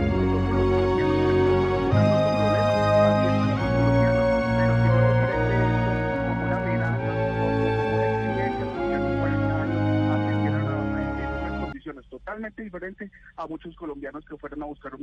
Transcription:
Already playing: F#2 A#3 F4 C#5 F5
0.01 A#4
0.06 A#3 C#5
0.10 F#1 F#2 F#4 F#5 A#5
0.53 C#4 C#5
0.97 F#1 F#2 D#4
1.44 C#4 C#5
1.74 G#2
1.79 G#3
1.83 D#4
1.88 C4 C5 D#5
1.92 G#1 G#2 D#5 G#5 D#6
2.34 A#3 C5
2.75 G#1 G#2 G#3
3.16 C4 C5
3.41 A#2
3.46 C#4
3.50 F#4
3.55 A#1 A#2 C#4 C#5 F#5 A#5 C#6
3.59 C#5
4.00 A#3 C#5
4.44 A#1 A#2
4.87 C5 C#5 C6
5.28 A#1 A#2 D#4 A#4 A#5
5.72 C#5
6.14 A#1 A#2 C#4
6.56 A#3 C#5
6.81 A2
6.86 E4
6.91 G4
6.95 A1 A2 C#4 C#5 G5
7.00 A4 C#5 A5
7.44 C#5
7.85 A1 A2 A3
8.30 B3 G4 C#5 G5
8.57 G#2
8.61 F4
8.66 G#4
8.70 C#4 F4 C#5
8.74 G#1 G#2 C#5 F5 G#5
9.20 D#4 C#5 D#5
9.50 G#2
9.54 F#4
9.58 G#4
9.63 G#2 C4 C5
9.67 G#1 C5 F#5 G#5
10.14 A#3 F#5
10.47 C#3
10.52 F4
10.57 G#4
10.61 C#3 G#3 C#5 D#5 F5
10.66 C#2 D#4 C#5 G#5
11.19 F5
11.67 C#2 C#3 G#3 C#5 F5

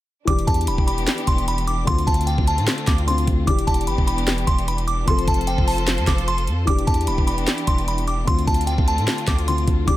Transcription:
0.25 E1 E3 B3 D4 G4 D6, kick, closed hi-hat
0.30 G4
0.39 closed hi-hat
0.47 E2 A5, kick, closed hi-hat
0.54 closed hi-hat
0.61 closed hi-hat
0.67 D1 B5, closed hi-hat
0.78 E1, kick
0.87 B5, closed hi-hat
0.98 closed hi-hat
1.07 snare, clap, closed hi-hat
1.18 closed hi-hat
1.27 E1 C6, kick, closed hi-hat
1.38 closed hi-hat
1.48 B5, closed hi-hat
1.58 closed hi-hat
1.67 D6, closed hi-hat
1.85 D2 D3 A3 C4 F4 C6, kick, closed hi-hat
1.90 F4
1.98 closed hi-hat
2.07 D2 A5, kick, closed hi-hat
2.14 closed hi-hat
2.21 closed hi-hat
2.27 G5, closed hi-hat
2.38 D2, kick
2.47 A5, closed hi-hat
2.58 A2, closed hi-hat
2.67 snare, clap, closed hi-hat
2.78 closed hi-hat
2.87 D2 D6, kick, snare, clap, closed hi-hat
2.98 closed hi-hat
3.07 D3 C4 F4 C6, closed hi-hat
3.18 closed hi-hat
3.27 D2, kick, closed hi-hat
3.45 E1 E3 B3 D4 G4 D6, kick, closed hi-hat
3.50 G4
3.59 closed hi-hat
3.67 E1 A5, kick, closed hi-hat
3.74 closed hi-hat
3.81 closed hi-hat
3.87 G1 B5, closed hi-hat
3.98 E1, kick
4.07 B5, closed hi-hat
4.18 closed hi-hat
4.28 snare, clap, closed hi-hat
4.38 closed hi-hat
4.47 E1 C6, kick, closed hi-hat
4.58 closed hi-hat
4.68 B5, closed hi-hat
4.78 closed hi-hat
4.88 D6, closed hi-hat
5.05 F1 F3 C4 F4 A4 C5 C6, kick, closed hi-hat
5.10 A4
5.19 closed hi-hat
5.28 F1 A5, kick, closed hi-hat
5.34 closed hi-hat
5.41 closed hi-hat
5.47 G5, closed hi-hat
5.58 F1, kick
5.68 A5, open hi-hat
5.78 closed hi-hat
5.87 snare, clap, closed hi-hat
5.98 F2, closed hi-hat
6.07 F1 D6, kick, snare, clap, closed hi-hat
6.18 closed hi-hat
6.28 C6, closed hi-hat
6.38 closed hi-hat
6.47 F2, closed hi-hat
6.65 E1 E3 B3 D4 G4 D6, kick, closed hi-hat
6.70 G4
6.79 closed hi-hat
6.87 E2 A5, kick, closed hi-hat
6.94 closed hi-hat
7.01 closed hi-hat
7.07 D1 B5, closed hi-hat
7.18 E1, kick
7.27 B5, closed hi-hat
7.38 closed hi-hat
7.47 snare, clap, closed hi-hat
7.58 closed hi-hat
7.67 E1 C6, kick, closed hi-hat
7.78 closed hi-hat
7.88 B5, closed hi-hat
7.98 closed hi-hat
8.07 D6, closed hi-hat
8.25 D2 D3 A3 C4 F4 C6, kick, closed hi-hat
8.30 F4
8.39 closed hi-hat
8.47 D2 A5, kick, closed hi-hat
8.54 closed hi-hat
8.61 closed hi-hat
8.67 G5, closed hi-hat
8.78 D2, kick
8.88 A5, closed hi-hat
8.98 A2, closed hi-hat
9.08 snare, clap, closed hi-hat
9.18 closed hi-hat
9.27 D2 D6, kick, snare, clap, closed hi-hat
9.38 closed hi-hat
9.47 D3 C4 F4 C6, closed hi-hat
9.58 closed hi-hat
9.68 D2, kick, closed hi-hat
9.85 E1 E3 B3 D4 G4 D6, kick, closed hi-hat
9.90 G4

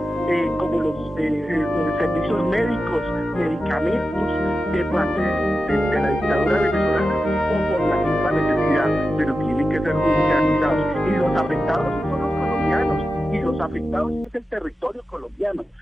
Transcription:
Already playing: G#1 D#4 C5
0.16 C4 F4
0.42 G1 A#3 D#4
0.68 A#3
0.95 G1 A#3 D4
1.21 A#3
1.48 G#1 F3 F4 D5
1.74 F3
2.01 G#1 F3 C4
2.27 F3 D#4 C5
2.53 A#1 F3 A#3 D4 A#4
2.80 F3 D4
3.06 A#1 F3
3.33 F3 C4 G#4
3.60 D#2 G3 D#4 A#4
3.86 G3
4.13 D#2 G3 D#4 F4 A#4
4.39 G3
4.65 D#2 G3 D#4
4.90 G3 D4 F4 D5
5.17 D#2 G3 C4 G4 D#5
5.43 G3 A#3
5.68 D2 G#3 D4 G#4 F5
5.95 G#3 A#4 G5
6.21 D2 G#3 F4 G4 D#5
6.46 G#3 G#4 F5
6.72 D#2 G3 D#4 G4 D#5
6.98 G3 D#4 C5
7.25 D#2 G3 D#4 A#4
7.50 G3
7.78 G#1 D#3 D#4 F4 C5
8.04 D#3 F4 D5
8.30 G#1 D#3 D#4 G4 D#5
8.57 D#3 F4 D5
8.83 G#1 D#3 C4 G#4 D#5
9.09 D#3
9.35 G#1 D#3
9.62 D#3
9.88 G1 D#3 D#4 C5
10.14 D#3 F4
10.41 G1 D#3 D#4
10.67 D#3 D4 A#4
10.94 G#1 D#3 C4 G#4
11.21 D#3 A#3 G4
11.47 A#1 D3 G3 A#3 D#4
11.75 D3 G#3 F4
12.03 D#2 D#3 G3 A#3 G4
12.30 D#3
12.58 D#2 D#3
12.86 D3
13.14 D#2 D#3
13.42 C4
13.70 D#2 A#3

